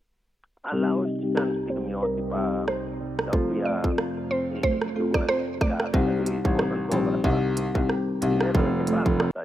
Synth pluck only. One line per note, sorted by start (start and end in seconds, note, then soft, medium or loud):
1.05 1.18 D#5 medium
1.70 1.83 C5 medium
2.03 2.50 A#4 medium
2.68 3.16 C5 medium
3.65 3.79 D5 medium
4.31 4.44 C5 medium
4.63 4.77 C5 medium
5.14 5.25 D5 medium
5.29 5.42 C5 medium
5.61 5.75 D5 medium